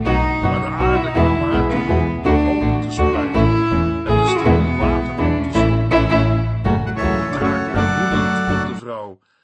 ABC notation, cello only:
X:1
M:3/4
L:1/16
Q:1/4=164
K:A
V:1 name="Cello"
^D6 z2 F2 E D | E4 z2 B,4 z2 | D6 z2 F2 D C | E6 z2 G2 F E |
B,8 D2 C2 | E2 z2 E2 E2 z4 | [K:F#m] z2 F, E,4 D, C,3 E, | F,8- F,2 z2 |]